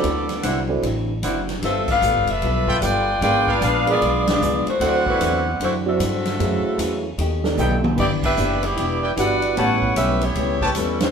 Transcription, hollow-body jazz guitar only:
X:1
M:4/4
L:1/8
Q:"Swing" 1/4=151
K:Dmix
V:1 name="Hollow-body jazz guitar"
[D,F,CE] z [D,F,CE] z [D,F,CE] z [D,F,CE] z | [G,B,=FA] z [G,B,FA] z [G,B,FA] z [G,B,FA] z | [^G,,^E,B,D] z [G,,E,B,D] z [G,,E,B,D] z [G,,E,B,D] z | [D,F,CE] z [D,F,CE] z [D,F,CE] z [D,F,CE] z |
[F,,E,A,^C] z [F,,E,A,C] z [B,,A,^DG] z [B,,A,DG] z | [E,B,DG] z [E,B,DG] z [E,B,DG] z [E,B,DG] z | [A,,G,B,^C] z [A,,G,B,C] z [A,,G,B,C] z [A,,G,B,C] z |]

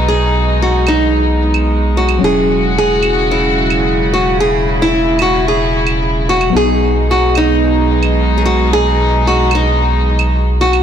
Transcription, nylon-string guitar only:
X:1
M:4/4
L:1/16
Q:1/4=111
K:B
V:1 name="Nylon-string guitar"
G4 F2 D8 F2 | G4 G4 E6 F2 | G3 E3 F2 G6 F2 | G4 F2 D6- D3/2 G/2 F2 |
G4 F2 D8 F2 |]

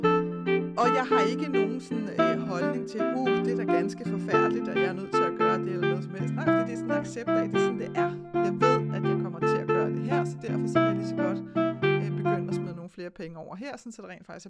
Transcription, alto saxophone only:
X:1
M:4/4
L:1/16
Q:"Swing 16ths" 1/4=112
K:Dm
V:1 name="Alto saxophone"
A z2 G z2 A z A z2 G z4 | E z2 D z2 E z G z2 F z4 | A z2 G z2 A z A z2 G z4 | E z2 D z2 E z G z2 F z2 F z |
A z2 G z2 A z A z2 F z4 | E z2 D z2 E z G z2 F z4 |]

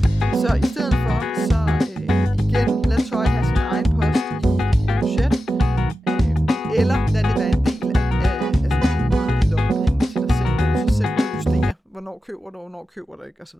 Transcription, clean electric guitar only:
X:1
M:4/4
L:1/16
Q:"Swing 16ths" 1/4=102
K:G#m
V:1 name="Clean electric guitar"
z [B,FG] z4 [B,FG] [B,FA] [B,FG] z2 [B,FG] z2 [B,FG] z | z [B,FG] z4 [B,FG] [B,FA] [B,FG] z2 [B,FG] [B,FG] z2 [B,FG] | z [B,FG] z4 [B,FG] [B,FA] z [B,FG] z2 [B,FG] z2 [B,FG] | z [B,FG] z4 [B,FG] [B,FA] [B,FG] z2 [B,FG] [B,FG] z2 [B,FG] |
z [B,FG] z4 [B,FG] [B,FA] [B,FG] z2 [B,FG] [B,FG] z2 [B,FG] |]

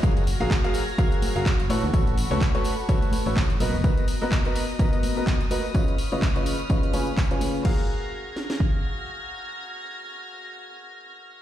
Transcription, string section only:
X:1
M:4/4
L:1/8
Q:"Swing 16ths" 1/4=126
K:F#
V:1 name="String section"
[Fe'g'a']6- [Fe'g'a'] [=Abc']- | [=Abc']6- [Abc'] [d^ad']- | [dad']8 | [cbe']8 |
[Fe'g'a']8- | [Fe'g'a']8 |]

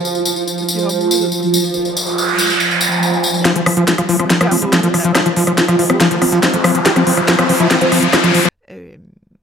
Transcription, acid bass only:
X:1
M:4/4
L:1/16
Q:1/4=141
K:Cphr
V:1 name="Acid bass" clef=bass
z16 | z16 | F, F, F, F, F, F, F, F, F, F, F, F, F, F, F, F, | F, F, F, F, F, F, F, F, F, F, F, F, F, F, F, F, |
F, F, F, F, F, F, F, F, F, F, F, F, F, F, F, F, |]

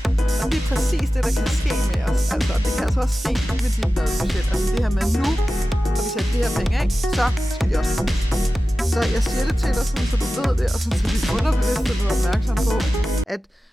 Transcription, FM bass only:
X:1
M:4/4
L:1/16
Q:"Swing 16ths" 1/4=127
K:G#m
V:1 name="FM bass" clef=bass
G,,,3 G,,,3 G,,,4 G,,,2 B,,,2 G,,,2- | G,,, G,,,2 B,,,4 B,,,2 z2 G,,,2 G,,,3 | D,,,3 D,,,3 D,,,4 D,,2 F,,,2 D,,,2- | D,,, z6 D,,,2 D,,,3 z4 |
D,,,3 D,,,3 D,,,4 D,,2 F,,,2 D,,,2- | D,,, D,,,3 F,,,2 z2 D,,4 D,,,3 D,,, | G,,,3 G,,,3 G,,,4 G,,,2 B,,,2 G,,,2 |]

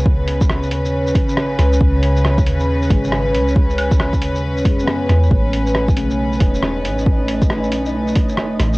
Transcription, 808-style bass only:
X:1
M:4/4
L:1/8
Q:"Swing 16ths" 1/4=137
K:C#m
V:1 name="808-style bass" clef=bass
C,,3 D,,2 G,,,2 C,, | C,,3 D,,2 G,,,2 C,,- | C,,3 D,,2 F,,2 E,, | A,,,3 B,,,2 E,,,2 A,,,- |
A,,,3 B,,,2 E,,,2 A,,, |]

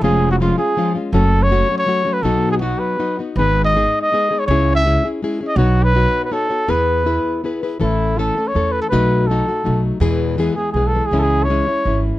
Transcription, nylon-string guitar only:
X:1
M:3/4
L:1/8
Q:1/4=162
K:E
V:1 name="Nylon-string guitar"
[^E,G,C^E]2 [E,G,CE] [G,CE] [E,G,CE] [G,CE] | [F,,C,F,A,CF]2 [F,A,CF] [F,A,CF] [F,A,CF] [F,A,CF] | [B,,F,B,DF]2 [F,B,DF]2 [F,B,DF] [B,DF] | [G,,D,G,B,DG]2 [G,B,DG]2 [G,B,DG] [G,B,DG] |
[C,G,CEG]2 [G,CEG] [CEG] [G,CEG] [CEG] | [B,DFc]2 [B,DFc]2 [B,DFc] [DFc] | [E,B,EGB]2 [B,EGB]2 [B,EGB] [EGB] | [K:A] [A,,E,A,CA]2 [E,A,CA] [A,CA] [E,A,CA]2 |
[B,,F,A,^DF]2 [F,A,DF] [A,DF] [F,A,DF]2 | [E,,B,,E,G,B,G]2 [E,G,B,G] [E,G,B,G] [E,G,B,G] [E,G,B,G] | [C,E,G,CE]2 [E,G,CE] [G,CE] [E,G,CE]2 |]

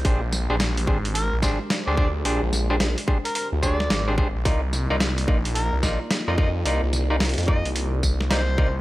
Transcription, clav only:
X:1
M:4/4
L:1/16
Q:"Swing 16ths" 1/4=109
K:Cm
V:1 name="Clav"
[DGAc] z2 [DGAc] z2 [DGAc] z3 [DGAc] z2 [DGAc] [DGAc] z | [DGAc] z2 [DGAc] z2 [DGAc] z3 [DGAc] z2 [DGAc] [DGAc] z | [EFBd] z2 [EFBd] z2 [EFBd] z3 [EFBd] z2 [EFBd] [EFBd] z | [EFBd] z2 [EFBd] z2 [EFBd] z4 z [EFBd] z [EFBd] z |]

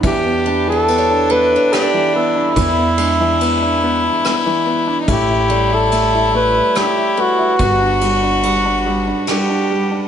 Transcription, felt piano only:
X:1
M:3/4
L:1/16
Q:1/4=72
K:Edor
V:1 name="Felt piano"
E, B, D E, B, D B, D B, E, B, D | E, B, D E, B, D B, D B, E, B, D | A, E A, E A, E A, E A, E A, E | G, D G, D G, D G, D G, D G, D |]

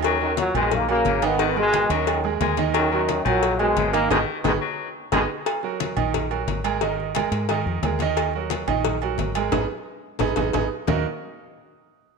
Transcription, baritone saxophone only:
X:1
M:4/4
L:1/8
Q:1/4=177
K:Ebm
V:1 name="Baritone saxophone" clef=bass
G,3 E,3 D,2 | E,3 G,3 A,2 | G,3 E,3 D,2 | E,3 G,3 A,2 |
z8 | z8 | z8 | z8 |
z8 |]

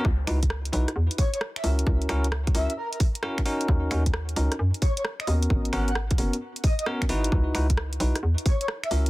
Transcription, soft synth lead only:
X:1
M:4/4
L:1/16
Q:"Swing 16ths" 1/4=132
K:C#dor
V:1 name="Soft synth lead"
z8 z2 c c z e z2 | z6 e z A A z6 | z8 z2 c c z d z2 | z2 f f z6 d d z4 |
z8 z2 c c z e z2 |]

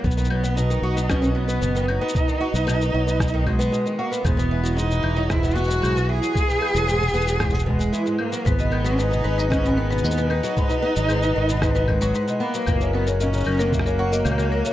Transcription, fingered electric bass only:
X:1
M:4/4
L:1/16
Q:1/4=114
K:B
V:1 name="Fingered electric bass" clef=bass
B,,,6 B,,,6 F,,,3 z | z3 B,,,3 B,,,6 z4 | E,,,6 E,,,6 B,,,3 z | z3 E,,,3 E,,,6 z4 |
G,,,6 G,,,6 D,,3 z | z3 G,,,3 G,,,6 z4 | F,,,6 F,,,6 C,,3 z |]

